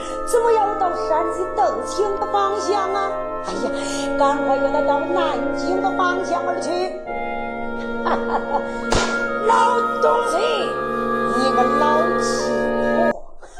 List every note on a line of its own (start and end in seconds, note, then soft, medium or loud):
0.00 3.49 F2 soft
0.00 1.71 D#4 soft
0.00 1.71 A4 soft
0.00 0.88 C5 medium
0.00 0.87 D#6 medium
0.86 1.33 A4 soft
0.86 1.77 C#6 medium
1.32 1.78 A#4 soft
1.74 3.49 D#4 medium
1.74 3.50 A4 soft
1.74 2.20 C5 soft
1.74 3.53 C6 medium
2.20 2.66 C5 soft
2.64 3.11 F5 medium
3.09 3.54 D#5 medium
3.53 6.75 A#2 medium
3.53 5.27 C#4 medium
3.53 5.27 A#4 medium
3.53 5.32 C#5 medium
3.53 3.97 A#5 medium
3.99 5.32 G#5 medium
5.30 6.20 C#4 medium
5.30 6.77 A#4 medium
5.30 5.75 C5 medium
5.30 6.79 F5 medium
5.76 6.20 A#4 medium
6.18 6.80 C4 soft
6.18 6.63 C#5 medium
6.62 6.93 D#5 medium
7.06 10.56 C#2 medium
7.06 8.79 A#3 medium
7.06 8.78 A#4 medium
7.06 7.66 F5 medium
7.06 7.51 G#5 medium
7.50 8.84 A#5 medium
7.94 9.67 C#5 medium
8.82 10.57 A#3 medium
8.82 10.57 A#4 medium
8.82 9.30 F6 medium
9.28 10.61 D#6 loud
9.72 10.16 A#4 medium
10.15 10.61 C5 medium
10.59 13.11 D2 medium
10.59 12.36 A#3 medium
10.59 12.36 G#4 medium
10.59 11.52 A#4 medium
10.59 12.41 D6 loud
11.51 11.97 B4 medium
11.95 12.40 A#4 medium
12.38 13.11 A#3 medium
12.38 13.11 G#4 medium
12.38 13.11 D5 medium
12.38 13.11 A#5 loud